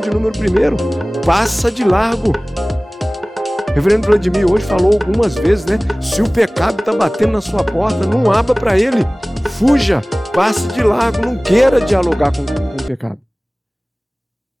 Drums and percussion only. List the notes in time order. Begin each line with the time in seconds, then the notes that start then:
0.03 cross-stick, closed hi-hat
0.12 kick
0.34 open hi-hat
0.47 kick, closed hi-hat
0.56 cross-stick
0.79 open hi-hat
0.92 closed hi-hat
1.01 cross-stick
1.14 closed hi-hat
1.23 kick, open hi-hat
1.36 closed hi-hat
1.45 cross-stick
1.59 kick, closed hi-hat
1.68 open hi-hat
1.81 closed hi-hat
1.90 kick
2.12 cross-stick, open hi-hat
2.25 kick, closed hi-hat
2.34 cross-stick
2.48 closed hi-hat
2.57 open hi-hat
2.70 kick, closed hi-hat
2.92 closed hi-hat
3.01 kick, open hi-hat
3.14 closed hi-hat
3.23 cross-stick
3.37 cross-stick, closed hi-hat
3.45 open hi-hat
3.59 cross-stick, closed hi-hat
3.68 kick, shaker
3.90 open hi-hat, shaker
4.03 kick, closed hi-hat, shaker
4.12 cross-stick, shaker
4.34 open hi-hat, shaker
4.48 closed hi-hat, shaker
4.57 cross-stick, shaker
4.70 closed hi-hat
4.79 kick, open hi-hat, shaker
4.92 closed hi-hat, shaker
5.01 cross-stick, shaker
5.14 kick, closed hi-hat
5.23 open hi-hat, shaker
5.37 closed hi-hat, shaker
5.45 kick, shaker
5.68 cross-stick, open hi-hat, shaker
5.81 kick, closed hi-hat, shaker
5.90 cross-stick, shaker
6.03 closed hi-hat
6.12 open hi-hat, shaker
6.25 kick, closed hi-hat, shaker
6.34 shaker
6.48 closed hi-hat
6.56 kick, open hi-hat, shaker
6.70 closed hi-hat, shaker
6.79 cross-stick, shaker
6.92 closed hi-hat
7.01 cross-stick, open hi-hat, shaker
7.14 cross-stick, closed hi-hat, shaker
7.23 kick, shaker
7.45 open hi-hat, shaker
7.59 kick, closed hi-hat, shaker
7.68 cross-stick, shaker
7.90 open hi-hat, shaker
8.03 closed hi-hat, shaker
8.12 cross-stick, shaker
8.25 closed hi-hat
8.34 kick, open hi-hat, shaker
8.48 closed hi-hat, shaker
8.56 cross-stick, shaker
8.70 kick, closed hi-hat
8.79 open hi-hat, shaker
8.92 closed hi-hat, shaker
9.01 kick, shaker
9.23 cross-stick, open hi-hat, shaker
9.36 kick, closed hi-hat, shaker
9.45 cross-stick, shaker
9.59 closed hi-hat
9.68 open hi-hat, shaker
9.81 kick, closed hi-hat, shaker
9.90 shaker
10.03 closed hi-hat
10.12 kick, open hi-hat, shaker
10.25 closed hi-hat, shaker
10.34 cross-stick, shaker
10.47 closed hi-hat
10.56 cross-stick, open hi-hat, shaker
10.70 cross-stick, closed hi-hat, shaker
10.79 kick, shaker
11.01 open hi-hat, shaker
11.14 kick, closed hi-hat, shaker
11.23 cross-stick, shaker
11.45 open hi-hat, shaker
11.59 closed hi-hat, shaker
11.68 cross-stick, shaker
11.81 closed hi-hat
11.90 kick, open hi-hat, shaker
12.03 closed hi-hat, shaker
12.12 cross-stick, shaker
12.25 kick, closed hi-hat
12.34 open hi-hat, shaker
12.48 closed hi-hat, shaker
12.56 kick, shaker
12.79 cross-stick, open hi-hat, shaker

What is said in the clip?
de número 1. Passa de largo. Reverendo Vladimir hoje falou algumas vezes, né? Se o pecado está batendo na sua porta, não abra para ele. Fuja, passe de largo, não queira dialogar com, com o pecado.